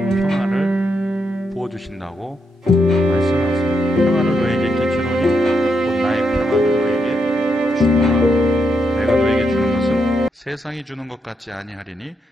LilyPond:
<<
  \new Staff \with { instrumentName = "Felt piano" } { \time 6/8 \key f \dorian \tempo 4. = 47 << { r2. | g'2. | f'4. aes'4. | r8 bes'4 r4. | } \\ { <f' g' d''>2. | f,4. <aes f' c''>4.~ | <aes f' c''>2. | ees,4. <g' c'' d''>4. | } >> }
  \new Staff \with { instrumentName = "Cello" } { \time 6/8 \key f \dorian g4. r4. | d'4. c'8 bes8 c'8 | d'8 c'8 d'2~ | d'4. c'8 g8 bes8 | }
  \new Staff \with { instrumentName = "Viola" } { \time 6/8 \key f \dorian r2. | c'2.~ | c'2. | c'2. | }
>>